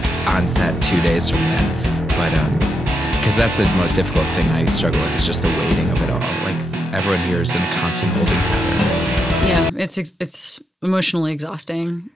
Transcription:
0.03 0.24 E1 medium
0.03 0.28 E2 medium
0.03 0.28 B2 loud
0.03 0.29 E3 medium
0.03 kick loud
0.03 ride bell medium
0.30 0.50 E1 medium
0.30 0.53 E2 medium
0.30 0.54 B2 medium
0.30 kick medium
0.56 0.75 E1 loud
0.56 0.79 E2 medium
0.56 0.79 B2 medium
0.56 kick loud
0.56 snare loud
0.56 ride bell medium
0.81 1.01 D2 loud
0.81 1.06 E2 medium
0.81 1.06 B2 medium
0.81 1.06 E3 medium
0.81 kick medium
1.07 1.46 E1 medium
1.07 1.31 E2 medium
1.07 1.31 B2 medium
1.07 kick loud
1.07 ride bell medium
1.33 1.58 E2 medium
1.33 1.58 B2 medium
1.33 1.58 E3 medium
1.33 kick medium
1.58 1.78 E1 medium
1.58 1.82 E2 medium
1.58 1.82 B2 medium
1.58 kick loud
1.58 snare medium
1.58 ride bell medium
1.84 2.04 E1 medium
1.84 2.08 E2 medium
1.84 2.08 B2 medium
1.84 kick medium
2.09 2.29 E1 loud
2.09 2.34 E2 medium
2.09 2.34 B2 medium
2.09 2.34 E3 medium
2.09 kick loud
2.09 ride bell medium
2.35 2.56 E1 medium
2.35 2.59 E2 medium
2.35 2.59 B2 medium
2.35 kick medium
2.61 2.81 E1 medium
2.61 2.84 E2 medium
2.61 2.85 B2 medium
2.61 kick loud
2.61 snare loud
2.61 ride bell medium
2.86 3.07 C#2 medium
2.86 3.11 E2 loud
2.86 3.11 B2 medium
2.86 3.11 E3 loud
2.86 kick medium
3.12 3.33 D2 medium
3.12 3.36 D3 medium
3.12 3.37 A3 medium
3.12 3.37 D4 medium
3.12 kick medium
3.12 ride bell medium
3.37 3.58 F1 medium
3.37 3.62 D3 medium
3.37 3.63 A3 medium
3.37 3.63 D4 medium
3.37 kick medium
3.63 3.84 G1 medium
3.63 3.88 G2 medium
3.63 3.88 D3 loud
3.63 3.89 G3 loud
3.63 kick loud
3.63 snare loud
3.63 ride bell medium
3.89 4.10 G1 medium
3.89 4.13 G2 medium
3.89 4.13 D3 medium
3.89 kick medium
4.15 4.35 E1 loud
4.15 4.40 E2 medium
4.15 4.40 B2 medium
4.15 4.40 E3 medium
4.15 kick loud
4.15 ride bell medium
4.41 4.61 E1 medium
4.41 4.64 E2 medium
4.41 4.65 B2 medium
4.41 kick loud
4.67 4.87 E1 medium
4.67 4.90 E2 medium
4.67 4.91 B2 medium
4.67 kick loud
4.67 snare loud
4.67 ride bell medium
4.93 5.13 D2 medium
4.93 5.17 E2 medium
4.93 5.18 B2 medium
4.93 5.18 E3 medium
4.93 kick medium
5.19 5.58 E1 medium
5.19 5.42 E2 medium
5.19 5.42 B2 medium
5.19 kick loud
5.19 ride bell medium
5.44 5.69 E2 medium
5.44 5.69 B2 medium
5.44 5.69 E3 medium
5.44 kick medium
5.70 5.90 E1 medium
5.70 5.93 E2 medium
5.70 5.93 B2 medium
5.70 kick medium
5.70 snare loud
5.70 ride bell medium
5.95 6.16 A#1 medium
5.95 6.19 E2 medium
5.95 6.19 B2 medium
5.95 kick medium
6.21 6.46 E2 medium
6.21 6.46 B2 medium
6.21 6.46 E3 medium
6.48 6.71 E2 medium
6.48 6.71 B2 medium
6.73 6.96 E2 medium
6.73 6.97 B2 medium
6.98 7.22 E2 medium
6.98 7.23 B2 medium
6.98 7.23 E3 loud
7.24 7.47 E2 medium
7.24 7.48 B2 medium
7.49 7.74 E2 medium
7.49 7.74 B2 loud
7.49 7.74 E3 loud
7.75 8.00 B2 loud
7.75 8.00 F#3 loud
7.75 8.00 B3 loud
7.75 high tom medium
8.01 8.25 B2 medium
8.01 8.25 F#3 medium
8.01 mid tom medium
8.15 snare medium
8.26 8.76 E1 loud
8.26 9.06 E2 loud
8.26 9.03 B2 loud
8.26 9.03 E3 loud
8.26 kick loud
8.26 crash loud
8.26 china medium
8.41 kick medium
8.53 kick medium
8.79 9.03 E1 loud
8.79 9.27 B4 medium
8.79 9.31 D5 loud
8.79 snare loud
8.79 china medium
9.04 9.29 B1 medium
9.04 9.70 E2 medium
9.04 9.70 B2 medium
9.04 9.70 E3 medium
9.17 kick loud
9.30 9.54 E1 medium
9.30 9.70 B4 medium
9.30 9.70 E5 loud
9.30 kick medium
9.30 china medium
9.43 kick loud
9.56 9.70 E2 loud
9.56 kick medium

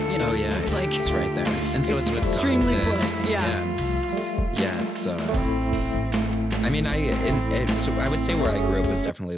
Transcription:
0.00 0.63 D2 medium
0.00 0.98 A3 medium
0.00 1.01 D4 medium
0.00 1.03 F4 loud
0.00 0.56 A4 loud
0.10 ride soft
0.28 ride medium
0.51 snare medium
0.61 0.69 A4 medium
0.66 1.01 D2 medium
0.66 1.47 G4 loud
0.66 ride medium
1.00 2.15 A3 medium
1.05 2.19 D2 medium
1.05 2.18 D4 medium
1.05 ride medium
1.09 2.20 F4 medium
1.45 2.24 F4 medium
1.45 snare loud
1.45 ride medium
1.84 ride medium
2.07 snare medium
2.17 4.10 G3 loud
2.22 2.78 F2 medium
2.22 4.12 A3 medium
2.22 3.39 E4 loud
2.22 kick loud
2.22 ride medium
2.26 4.15 F3 loud
2.61 kick medium
2.61 ride medium
2.82 3.75 F2 medium
3.01 snare loud
3.01 ride medium
3.24 snare medium
3.39 4.91 F4 loud
3.39 snare medium
3.39 ride medium
3.78 3.97 C2 medium
3.78 ride medium
4.12 5.27 G3 medium
4.17 5.27 A3 medium
4.17 ride medium
4.21 5.32 F4 medium
4.38 kick loud
4.56 snare loud
4.56 ride medium
4.80 snare soft
4.95 ride medium
5.18 snare soft
5.28 7.22 A3 medium
5.33 5.90 A1 loud
5.33 7.24 C4 medium
5.33 6.15 C4 loud
5.33 kick loud
5.33 ride medium
5.37 7.26 E4 loud
5.73 kick medium
5.73 open hi-hat medium
5.94 6.86 A1 medium
6.12 6.93 A3 medium
6.12 snare loud
6.12 ride medium
6.33 ride soft
6.51 snare loud
6.51 ride medium
6.72 ride soft
6.89 7.25 A1 medium
6.89 7.69 C4 loud
6.89 ride medium
7.12 snare medium
7.24 8.39 A3 medium
7.28 8.42 A1 medium
7.28 8.41 C4 medium
7.28 ride medium
7.33 8.43 E4 medium
7.67 snare loud
7.67 ride medium
7.71 8.49 C4 loud
8.06 ride medium
8.30 snare soft
8.40 9.10 A3 loud
8.45 9.02 F#1 loud
8.45 9.10 C#4 loud
8.45 9.10 F#4 medium
8.45 kick loud
8.45 ride medium
8.49 9.10 G#4 loud
8.84 kick medium
8.84 ride medium
9.07 9.10 F#1 medium

